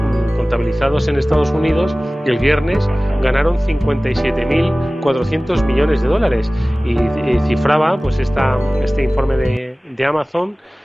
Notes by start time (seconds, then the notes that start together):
Already playing: A1 A2 A3 G4 C#5
0.13 C#5
0.28 B4
0.64 B4
0.98 C#2 A4
1.30 D2 D3 A3 F#4 D5
1.67 D2 D3 A3 F4 D5
1.76 F#4
2.39 F#1
2.72 G1 G3 D4 A4 B4
3.81 A1
4.15 E1 E3 B3 G4 D5
4.49 E1 E3 B3 F#4 D5
4.57 G4
5.22 G1
5.54 A1 A2 A3 G4 C#5
6.63 C#2
6.96 D2 D3 A3 F#4 D5
7.32 D2 D3 A3 F4 D5
7.41 F#4
8.04 F#1
8.36 G1 G3 D4 A4 B4
8.61 B4
8.74 A4
9.10 A4
9.45 A1 B4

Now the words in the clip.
contabilizados en Estados Unidos el viernes ganaron 57.400 millones de dólares. Y, cifraba, pues esta, este informe de, de Amazon